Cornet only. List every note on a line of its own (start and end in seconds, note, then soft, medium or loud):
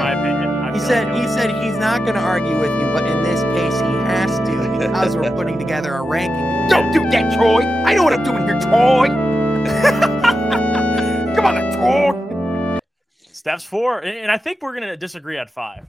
0.00 0.66 F5 loud
0.67 1.76 E5 loud
1.75 5.74 D5 loud
6.01 7.06 A5 loud
7.05 8.11 G5 loud
8.09 9.18 F5 loud
9.16 10.21 E5 loud
10.22 11.24 F#5 loud
11.26 12.03 E5 loud
12.28 12.79 D5 loud